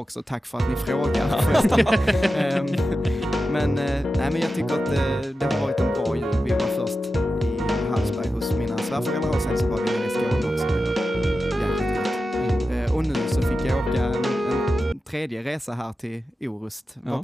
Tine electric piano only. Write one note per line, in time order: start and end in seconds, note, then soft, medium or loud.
0.87 1.35 G#3 medium
0.87 1.35 B3 medium
0.87 1.15 F#4 medium
0.87 1.15 A#4 loud
1.15 1.31 C#5 medium
1.15 1.31 F5 medium
1.32 1.41 B4 medium
1.32 1.42 D#5 medium
1.42 1.58 G#4 medium
1.42 1.58 B4 medium
1.59 1.85 F4 medium
1.59 1.85 G#4 medium
2.13 2.56 F#3 medium
2.13 2.57 D#4 medium
2.13 2.57 F4 medium
2.13 2.57 C#5 medium
2.78 3.16 G#3 medium
2.78 3.17 B3 medium
2.78 3.17 F#4 medium
2.78 3.17 A#4 medium
3.32 3.80 G#3 medium
3.32 3.80 B3 medium
3.32 3.81 F#4 medium
3.32 3.81 A#4 loud
4.04 4.47 F#3 medium
4.04 4.48 B3 medium
4.04 4.48 D#4 medium
4.04 4.48 A#4 medium
4.69 4.96 F#3 medium
4.69 4.96 B3 medium
4.69 4.96 D#4 medium
4.69 4.97 A#4 medium
5.41 5.51 C#5 soft
5.41 5.50 F5 medium
5.51 5.67 B4 medium
5.51 5.67 D#5 medium
5.68 5.78 A#4 medium
5.68 5.78 C#5 medium
5.79 5.94 G#4 medium
5.79 5.95 B4 medium
5.96 6.21 F4 medium
5.96 6.21 G#4 medium
6.49 6.93 F#3 medium
6.49 6.93 D#4 medium
6.49 6.93 F4 medium
6.49 6.93 C#5 loud
7.14 7.53 G#3 medium
7.14 7.53 B3 medium
7.14 7.53 F#4 medium
7.14 7.54 A#4 loud
7.69 8.17 G#3 medium
7.69 7.77 A#3 medium
7.69 8.17 F#4 medium
7.69 8.17 A#4 medium
7.76 8.20 B3 medium
8.41 8.84 F#3 medium
8.41 8.84 B3 medium
8.41 8.84 D#4 medium
8.41 8.84 A#4 medium
9.06 9.33 F#3 medium
9.06 9.33 B3 medium
9.06 9.33 D#4 medium
9.06 9.33 A#4 medium
9.50 9.93 G#3 medium
9.50 9.93 B3 medium
9.50 9.93 F#4 medium
9.50 9.94 A#4 loud
10.15 10.42 G#3 medium
10.15 10.42 B3 medium
10.15 10.42 F#4 medium
10.15 10.42 B4 medium
10.96 11.44 F#3 medium
10.96 11.44 D#4 medium
10.96 11.44 F4 medium
10.96 11.45 C#5 medium
11.68 12.11 G#3 medium
11.68 12.11 B3 medium
11.68 12.12 F#4 medium
11.68 12.12 A#4 medium
12.33 12.60 G#3 medium
12.33 12.60 B3 medium
12.33 12.60 F#4 medium
12.33 12.61 A#4 medium
13.15 13.62 F#3 medium
13.15 13.62 B3 medium
13.15 13.63 D#4 medium
13.15 13.63 A#4 medium
13.86 14.29 G#3 medium
13.86 14.29 B3 medium
13.86 14.30 F#4 medium
13.86 14.30 A#4 loud
14.51 14.78 G#3 medium
14.51 14.78 B3 medium
14.51 14.78 F#4 medium
14.51 14.79 A#4 medium